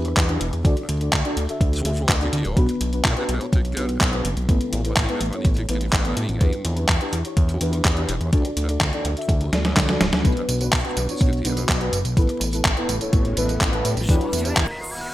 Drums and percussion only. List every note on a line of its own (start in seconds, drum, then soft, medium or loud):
0.05 closed hi-hat soft
0.17 kick loud
0.17 clap loud
0.17 closed hi-hat medium
0.29 closed hi-hat soft
0.41 closed hi-hat medium
0.53 closed hi-hat soft
0.65 kick loud
0.65 closed hi-hat medium
0.77 closed hi-hat soft
0.89 closed hi-hat medium
1.01 closed hi-hat soft
1.13 kick loud
1.13 clap loud
1.13 closed hi-hat medium
1.25 closed hi-hat soft
1.37 closed hi-hat medium
1.49 closed hi-hat soft
1.61 kick loud
1.61 closed hi-hat medium
1.73 closed hi-hat soft
1.85 closed hi-hat medium
1.97 closed hi-hat soft
2.09 kick loud
2.09 clap loud
2.09 closed hi-hat medium
2.21 closed hi-hat soft
2.33 closed hi-hat medium
2.45 closed hi-hat soft
2.57 kick loud
2.57 closed hi-hat medium
2.69 closed hi-hat soft
2.81 closed hi-hat medium
2.93 closed hi-hat soft
3.05 kick loud
3.05 clap loud
3.05 closed hi-hat medium
3.17 closed hi-hat soft
3.29 closed hi-hat medium
3.41 closed hi-hat soft
3.53 kick loud
3.53 closed hi-hat medium
3.65 closed hi-hat soft
3.77 closed hi-hat medium
3.89 closed hi-hat soft
4.01 kick loud
4.01 clap loud
4.01 closed hi-hat medium
4.13 closed hi-hat soft
4.25 closed hi-hat medium
4.37 closed hi-hat soft
4.49 kick loud
4.49 closed hi-hat medium
4.61 closed hi-hat soft
4.73 closed hi-hat medium
4.85 closed hi-hat soft
4.97 kick loud
4.97 clap loud
4.97 closed hi-hat medium
5.09 closed hi-hat soft
5.21 closed hi-hat medium
5.33 closed hi-hat soft
5.45 kick loud
5.45 closed hi-hat medium
5.57 closed hi-hat soft
5.69 closed hi-hat medium
5.81 closed hi-hat soft
5.93 kick medium
5.93 clap loud
5.93 closed hi-hat medium
6.05 closed hi-hat soft
6.17 closed hi-hat medium
6.29 closed hi-hat soft
6.41 kick loud
6.41 closed hi-hat medium
6.53 closed hi-hat soft
6.65 closed hi-hat medium
6.77 closed hi-hat soft
6.89 kick medium
6.89 clap loud
6.89 closed hi-hat medium
7.01 closed hi-hat soft
7.13 closed hi-hat medium
7.25 closed hi-hat soft
7.37 kick loud
7.37 closed hi-hat medium
7.49 closed hi-hat soft
7.61 closed hi-hat medium
7.73 closed hi-hat soft
7.85 kick medium
7.85 clap loud
7.85 closed hi-hat medium
7.97 closed hi-hat soft
8.09 closed hi-hat medium
8.21 closed hi-hat soft
8.33 kick loud
8.33 closed hi-hat medium
8.45 closed hi-hat soft
8.57 closed hi-hat medium
8.69 closed hi-hat soft
8.81 kick loud
8.81 clap loud
8.81 closed hi-hat medium
8.93 closed hi-hat soft
9.05 closed hi-hat medium
9.17 closed hi-hat soft
9.29 kick loud
9.29 closed hi-hat medium
9.41 closed hi-hat soft
9.53 snare medium
9.53 closed hi-hat medium
9.65 snare medium
9.65 closed hi-hat soft
9.77 kick medium
9.77 snare medium
9.77 clap loud
9.77 closed hi-hat medium
9.89 snare medium
9.89 closed hi-hat soft
10.01 snare medium
10.01 closed hi-hat medium
10.13 snare medium
10.13 closed hi-hat soft
10.25 kick loud
10.25 closed hi-hat medium
10.25 tambourine soft
10.37 closed hi-hat soft
10.49 closed hi-hat medium
10.49 tambourine medium
10.61 closed hi-hat soft
10.61 tambourine soft
10.73 kick loud
10.73 clap loud
10.73 closed hi-hat medium
10.73 tambourine soft
10.85 closed hi-hat soft
10.97 closed hi-hat medium
10.97 tambourine medium
11.09 closed hi-hat soft
11.09 tambourine soft
11.21 kick loud
11.21 closed hi-hat medium
11.21 tambourine soft
11.33 closed hi-hat soft
11.45 closed hi-hat medium
11.45 tambourine medium
11.57 closed hi-hat soft
11.57 tambourine soft
11.69 kick loud
11.69 clap loud
11.69 closed hi-hat medium
11.69 tambourine soft
11.81 closed hi-hat soft
11.93 closed hi-hat medium
11.93 tambourine medium
12.05 closed hi-hat soft
12.05 tambourine soft
12.17 kick loud
12.17 closed hi-hat medium
12.17 tambourine soft
12.29 closed hi-hat soft
12.41 closed hi-hat medium
12.41 tambourine medium
12.53 closed hi-hat soft
12.53 tambourine soft
12.65 kick loud
12.65 clap loud
12.65 closed hi-hat medium
12.65 tambourine soft
12.77 closed hi-hat soft
12.89 closed hi-hat medium
12.89 tambourine medium
13.01 closed hi-hat soft
13.01 tambourine soft
13.13 kick loud
13.13 closed hi-hat medium
13.13 tambourine soft
13.25 closed hi-hat soft
13.37 closed hi-hat medium
13.37 tambourine medium
13.49 closed hi-hat soft
13.49 tambourine soft
13.61 kick loud
13.61 clap loud
13.61 closed hi-hat medium
13.61 tambourine soft
13.73 closed hi-hat soft
13.85 closed hi-hat medium
13.85 tambourine medium
13.97 closed hi-hat soft
13.97 tambourine soft
14.09 kick loud
14.09 closed hi-hat medium
14.09 tambourine soft
14.21 closed hi-hat soft
14.33 closed hi-hat medium
14.33 tambourine medium
14.45 closed hi-hat soft
14.45 tambourine soft
14.57 kick loud
14.57 clap loud
14.57 closed hi-hat medium
14.57 tambourine soft